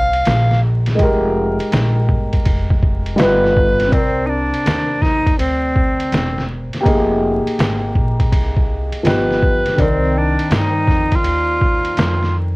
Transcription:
0.00 0.23 C2 medium
0.00 0.93 A#3 medium
0.00 0.95 C4 medium
0.00 0.96 D#4 medium
0.00 0.97 C5 medium
0.00 0.60 F5 loud
0.13 ride medium
0.25 0.96 A#1 medium
0.25 snare medium
0.25 hi-hat pedal medium
0.25 ride medium
0.51 snare soft
0.86 snare soft
0.86 ride medium
0.95 3.13 G#3 medium
0.95 3.14 D#4 medium
0.99 1.57 F1 loud
0.99 3.15 G4 medium
0.99 3.17 A#4 medium
0.99 kick medium
0.99 ride medium
1.60 muted upright bass stroke soft
1.60 ride medium
1.72 2.07 A#1 loud
1.72 snare loud
1.72 hi-hat pedal medium
1.72 ride medium
2.09 2.44 G1 medium
2.09 kick medium
2.33 kick medium
2.33 ride medium
2.45 3.15 F1 medium
2.45 kick medium
2.45 ride medium
2.70 kick medium
2.83 kick medium
3.06 ride medium
3.16 3.89 G1 loud
3.16 3.91 G3 medium
3.16 3.91 D#4 medium
3.16 3.92 F4 medium
3.16 3.92 B4 medium
3.16 snare loud
3.16 hi-hat pedal soft
3.16 ride medium
3.21 3.94 B4 medium
3.44 snare soft
3.57 kick loud
3.80 snare soft
3.80 ride medium
3.87 6.78 C3 medium
3.87 6.80 C4 medium
3.92 4.50 C2 medium
3.92 4.28 C4 medium
3.92 6.82 A#4 medium
3.92 6.81 D5 medium
3.92 kick loud
3.92 ride medium
4.26 5.03 D4 loud
4.26 4.30 D#4 medium
4.53 muted upright bass stroke soft
4.53 ride medium
4.66 5.35 D#2 medium
4.66 snare loud
4.66 hi-hat pedal medium
4.66 ride medium
5.02 5.38 D#4 loud
5.02 kick medium
5.02 snare soft
5.27 kick medium
5.27 ride medium
5.39 6.08 D2 medium
5.39 6.45 C4 medium
5.39 ride medium
5.76 kick medium
6.00 ride medium
6.12 6.69 E1 medium
6.12 snare loud
6.12 hi-hat pedal soft
6.12 ride medium
6.38 snare soft
6.73 muted upright bass stroke soft
6.73 snare soft
6.73 ride medium
6.81 8.99 A#3 medium
6.81 8.98 G4 medium
6.85 7.43 F1 loud
6.85 9.01 D#4 medium
6.85 9.02 G#4 medium
6.85 kick loud
6.85 ride medium
7.46 muted upright bass stroke soft
7.46 ride medium
7.59 7.93 G#1 loud
7.59 snare loud
7.59 hi-hat pedal medium
7.59 ride medium
7.95 8.30 A#1 medium
7.95 kick medium
8.20 kick medium
8.20 ride medium
8.32 8.89 C2 medium
8.32 kick medium
8.32 ride medium
8.57 kick medium
8.92 muted upright bass stroke soft
8.92 ride medium
9.03 9.62 G1 loud
9.03 9.77 F3 medium
9.03 9.78 B3 medium
9.03 9.78 D#4 medium
9.03 9.79 G4 medium
9.03 9.83 B4 medium
9.03 snare loud
9.03 hi-hat pedal medium
9.03 ride medium
9.31 snare soft
9.43 kick loud
9.65 muted upright bass stroke soft
9.65 snare soft
9.65 ride medium
9.75 10.35 C2 loud
9.75 9.85 D3 soft
9.75 12.56 C4 medium
9.75 kick loud
9.75 ride medium
9.79 12.56 D#3 medium
9.79 10.19 C4 loud
9.79 12.56 A#4 medium
9.79 12.56 D5 medium
10.18 10.53 D4 medium
10.38 muted upright bass stroke soft
10.38 ride medium
10.50 10.85 G2 medium
10.50 snare loud
10.50 hi-hat pedal medium
10.50 ride medium
10.55 11.17 D#4 medium
10.87 11.22 F2 medium
10.87 kick medium
10.87 snare soft
11.12 12.36 F4 loud
11.12 kick medium
11.12 ride medium
11.24 11.93 D#2 medium
11.24 ride medium
11.61 kick medium
11.85 ride medium
11.97 12.56 F2 loud
11.97 snare loud
11.97 hi-hat pedal medium
11.97 ride medium
12.23 snare soft

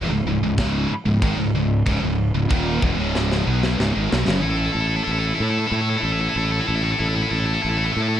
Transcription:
0.10 0.25 C#1 medium
0.10 0.26 C#2 medium
0.10 0.26 G#2 medium
0.26 0.41 C#1 medium
0.26 0.42 C#2 medium
0.26 0.42 G#2 medium
0.43 0.57 C#1 medium
0.43 0.58 C#2 medium
0.43 0.58 G#2 medium
0.58 0.88 C#1 loud
0.58 0.89 C#2 medium
0.58 0.90 G#2 loud
0.58 0.90 C#3 loud
0.58 kick loud
0.58 snare loud
0.58 crash medium
0.90 muted distorted electric guitar stroke medium
0.90 muted fingered electric bass stroke soft
1.06 1.21 C#1 medium
1.06 1.22 C#2 medium
1.06 1.21 G#2 medium
1.22 1.37 G#1 loud
1.22 1.37 G#2 medium
1.22 1.37 D#3 loud
1.22 kick loud
1.22 crash medium
1.37 1.53 C#1 medium
1.37 1.54 C#2 medium
1.37 1.54 G#2 medium
1.54 1.84 C#1 medium
1.54 1.80 C#2 medium
1.54 1.81 G#2 medium
1.86 2.01 C#1 medium
1.86 2.01 C#2 medium
1.86 2.02 G#2 loud
1.86 kick loud
1.86 crash medium
2.03 2.32 C#1 medium
2.03 2.28 C#2 medium
2.03 2.28 G#2 medium
2.35 2.50 C#1 medium
2.35 2.49 C#2 medium
2.35 2.49 G#2 medium
2.49 2.80 D#1 medium
2.49 2.81 D#2 medium
2.49 2.81 A#2 medium
2.49 2.81 D#3 loud
2.49 kick loud
2.49 crash medium
2.82 2.98 E1 loud
2.82 2.97 E2 medium
2.82 2.98 B2 loud
2.82 kick loud
2.98 3.43 C#1 medium
2.98 3.45 C#2 medium
2.98 3.46 G#2 loud
2.98 3.46 C#3 medium
3.15 snare medium
3.32 snare medium
3.46 3.77 B1 loud
3.46 3.77 B2 medium
3.46 3.78 F#3 medium
3.46 3.78 B3 loud
3.63 snare medium
3.78 3.94 C#1 medium
3.78 3.93 C#2 loud
3.78 3.92 G#2 loud
3.78 snare medium
3.93 4.11 G#1 medium
3.93 4.09 G#2 loud
3.93 4.10 D#3 loud
4.10 4.27 B1 loud
4.10 4.25 B2 medium
4.10 4.26 F#3 loud
4.10 snare loud
4.26 4.44 F#1 loud
4.26 4.41 F#2 loud
4.26 4.42 C#3 loud
4.26 snare medium
4.42 4.67 A1 medium
4.42 4.49 E4 medium
4.42 4.50 A4 medium
4.50 4.57 E4 medium
4.50 4.58 A4 medium
4.57 4.65 E4 medium
4.57 4.66 A4 medium
4.65 4.72 E4 medium
4.65 4.72 A4 medium
4.72 4.99 A1 medium
4.72 4.80 E4 medium
4.72 4.80 A4 medium
4.81 4.88 E4 medium
4.81 4.87 A4 medium
4.87 4.96 E4 medium
4.87 4.95 A4 medium
4.96 5.04 E4 medium
4.96 5.03 A4 medium
5.04 5.31 A1 medium
5.04 5.11 E4 medium
5.04 5.11 A4 medium
5.12 5.18 E4 medium
5.12 5.20 A4 medium
5.19 5.26 E4 medium
5.19 5.28 A4 medium
5.27 5.34 E4 medium
5.27 5.36 A4 medium
5.35 5.42 E4 medium
5.35 5.43 A4 medium
5.40 5.64 A2 medium
5.40 5.50 E4 medium
5.40 5.50 A4 medium
5.50 5.57 E4 medium
5.50 5.59 A4 medium
5.58 5.66 E4 medium
5.58 5.67 A4 medium
5.67 5.73 E4 medium
5.67 5.75 A4 medium
5.72 5.95 A2 loud
5.72 5.81 E4 medium
5.76 5.81 A4 medium
5.81 5.89 E4 medium
5.81 5.89 A4 medium
5.89 5.96 E4 medium
5.89 5.97 A4 medium
5.96 6.04 E4 medium
5.96 6.05 A4 medium
6.03 6.27 A1 loud
6.03 6.12 E4 medium
6.03 6.12 A4 medium
6.12 6.19 E4 medium
6.12 6.20 A4 medium
6.20 6.28 E4 medium
6.20 6.29 A4 medium
6.28 6.36 E4 medium
6.28 6.36 A4 medium
6.36 6.60 A1 medium
6.36 6.43 E4 medium
6.36 6.44 A4 medium
6.44 6.51 E4 medium
6.44 6.50 A4 medium
6.51 6.58 E4 medium
6.51 6.59 A4 medium
6.59 6.66 E4 medium
6.59 6.67 A4 medium
6.67 6.92 A1 loud
6.67 6.75 E4 medium
6.67 6.75 A4 medium
6.75 6.82 E4 medium
6.75 6.84 A4 medium
6.82 6.90 E4 medium
6.82 6.92 A4 medium
6.90 6.98 E4 medium
6.90 7.00 A4 medium
6.99 7.24 A1 medium
6.99 7.06 E4 medium
6.99 7.08 A4 medium
7.06 7.14 E4 medium
7.06 7.15 A4 medium
7.15 7.22 E4 medium
7.15 7.23 A4 medium
7.23 7.29 E4 medium
7.23 7.31 A4 medium
7.30 7.55 A1 medium
7.30 7.38 E4 medium
7.30 7.39 A4 medium
7.39 7.45 E4 medium
7.39 7.46 A4 medium
7.45 7.53 E4 medium
7.45 7.54 A4 medium
7.53 7.61 E4 medium
7.53 7.62 A4 medium
7.62 7.88 A1 medium
7.62 7.69 E4 medium
7.62 7.68 A4 medium
7.69 7.76 E4 medium
7.69 7.77 A4 medium
7.76 7.84 E4 medium
7.76 7.86 A4 medium
7.84 7.91 E4 medium
7.84 7.93 A4 medium
7.92 8.00 E4 medium
7.92 8.01 A4 medium
7.97 8.20 A2 medium
8.01 8.08 E4 medium
8.01 8.08 A4 medium
8.08 8.14 E4 medium
8.08 8.16 A4 medium
8.15 8.20 E4 medium

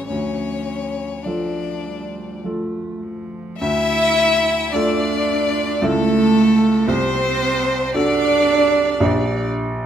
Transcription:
0.00 0.13 A1 soft
0.00 0.11 E3 medium
0.00 0.14 G3 soft
0.00 0.14 E4 soft
0.00 0.14 A4 soft
0.08 1.22 D2 soft
0.08 1.13 F3 soft
0.08 1.24 C#4 medium
0.08 1.26 C#5 medium
1.23 2.40 F3 soft
1.23 1.87 F3 soft
1.23 2.43 D4 soft
1.23 2.40 F4 soft
1.23 2.40 A4 soft
1.23 2.43 D5 soft
1.86 2.45 G3 soft
2.43 3.57 F3 soft
2.43 3.04 A3 soft
2.43 3.57 F4 soft
2.43 3.57 A4 soft
3.03 3.58 F3 medium
3.58 4.70 D2 medium
3.58 4.73 E4 loud
3.58 4.76 E5 loud
3.58 4.69 E5 loud
4.72 5.79 A3 medium
4.72 5.84 D4 medium
4.72 5.79 F4 medium
4.72 5.79 A4 medium
4.72 5.85 D5 medium
4.72 5.82 D5 medium
5.81 6.85 C#2 medium
5.81 6.84 A3 medium
5.81 6.89 A3 loud
5.81 6.84 E4 medium
5.81 6.90 A4 loud
5.81 6.89 A4 medium
5.81 6.85 A4 medium
6.88 7.91 C2 medium
6.88 7.97 C4 loud
6.88 7.94 C5 medium
6.88 7.93 C5 loud
7.94 8.95 D4 medium
7.94 9.52 D4 loud
7.94 8.96 F#4 medium
7.94 8.96 A4 medium
7.94 9.48 D5 medium
9.00 9.86 A#1 medium
9.00 9.86 D4 medium
9.00 9.86 G4 medium
9.00 9.86 D5 medium

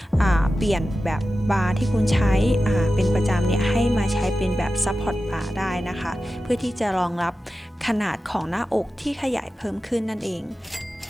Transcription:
0.11 8.22 G#1 medium
0.11 8.22 G#2 medium
0.11 4.13 G#3 medium
0.11 8.14 B4 medium
0.11 impact medium
1.10 5.74 B4 medium
1.44 4.13 D#4 medium
1.92 8.12 G#4 medium
2.11 impact soft
4.10 8.13 G#2 medium
4.10 5.58 G#4 loud
4.81 8.12 E3 medium
5.11 8.13 F#4 medium
5.21 8.13 B3 medium

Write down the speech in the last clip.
เอ่อเปลี่ยนแบบบราที่คุณใช้ เป็นประจำเนี่ยให้มาใช้เป็นแบบ support bra ได้นะคะ เพื่อที่จะรองรับขนาดของหน้าอกที่ขยายเพิ่มขึ้นนั่นเอง